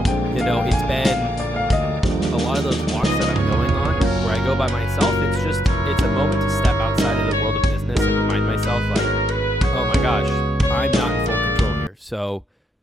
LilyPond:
<<
  \new Staff \with { instrumentName = "String section" } { \time 6/8 \key bes \mixolydian \tempo 4. = 61 << { <f'' d'''>2. | <ees'' g'' d'''>4. <f'' aes'' des'''>4. | \key fis \major r2. | r2. |
r2. | r2. | } \\ { bes''2.~ | bes''4. ces'''4. | r2. | r2. |
r2. | r2. | } >> }
  \new Staff \with { instrumentName = "Horn section" } { \time 6/8 \key bes \mixolydian << { r2. | r4. ees''8 des''4 | \key fis \major ais'8 ais'8 b'8 ais'8 b'8 cis''8~ | cis''8 cis''4 dis''8 cis''8 r8 |
ais'8 ais'8 b'8 ais'8 b'8 cis''8~ | cis''8 cis''8 cis''8 dis''8 d''4 | } \\ { r2. | r4. <aes' ces''>8 <f' aes'>4 | <cis' eis'>4. r4 <e' ais'>8~ | <e' ais'>8 <e' ais'>4. r4 |
<dis' fis'>4. r4 <fis' gis'>8~ | <fis' gis'>4 r8 gis'8 <eis' gis'>4 | } >> }
  \new Staff \with { instrumentName = "Upright piano" } { \time 6/8 \key bes \mixolydian g''8 f''16 g''16 aes''8 f''8 d''16 f''16 ees''8~ | ees''4 r2 | \key fis \major <fis ais cis' eis' cis''>4 r8 <ais, cis' eis' fis' ais''>4 r8 | <dis g cis' e' ais'>4 r8 <dis g cis' e' ais'>4 r8 |
<gis b dis' fis' ais'>4 r8 <gis b dis' fis' b' cis''>4 r8 | <gis b cis' eis' fis' b'>4 r8 <d gis ais eis' gis' ais'>4 r8 | }
  \new Staff \with { instrumentName = "Upright piano" } { \clef bass \time 6/8 \key bes \mixolydian <d aes c'>4. r4. | <d f g>4. <f ces' ees'>8 r4 | \key fis \major r2. | g,4. r4. |
gis,4. r4. | cis4. ais,4. | }
  \new Staff \with { instrumentName = "Tonewheel organ" } { \time 6/8 \key bes \mixolydian <d f bes aes'>2. | <d bes g'>4. <f ces' des' aes'>4. | \key fis \major r2. | r2. |
r2. | r2. | }
  \new Staff \with { instrumentName = "Fingered electric bass" } { \clef bass \time 6/8 \key bes \mixolydian bes,,2~ bes,,8 d,8 | ees,4. des,4 f,,8 | \key fis \major fis,,2~ fis,,8 eis,,8 | g,,2~ g,,8 g,,8 |
gis,,2~ gis,,8 b,,8 | cis,4. ais,,4 d,8 | }
  \new DrumStaff \with { instrumentName = "Drums" } \drummode { \time 6/8 <hh bd>8 hh8 <hh bd>8 <hh sn>8 hh8 <hh bd>8 | <bd sn>16 sn16 sn16 sn16 sn16 sn16 sn16 sn16 toml16 tomfh16 tomfh16 tomfh16 | <cymc bd>8 rb8 rb8 <rb sn>8 rb8 <bd rb>8 | <bd rb>8 rb8 <bd rb>8 <rb sn>8 rb8 <bd rb>8 |
<bd rb>8 rb8 rb8 <rb sn>8 rb8 <bd rb>8 | <bd rb>8 rb8 <bd rb>8 <rb sn>8 rb8 <bd rb>8 | }
>>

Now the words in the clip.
you know, it's been a lot of those walks that I'm going on where I go by myself. It's just it's a moment to step outside of the world of business and remind myself like, "Oh my gosh, I'm not in full control here." So,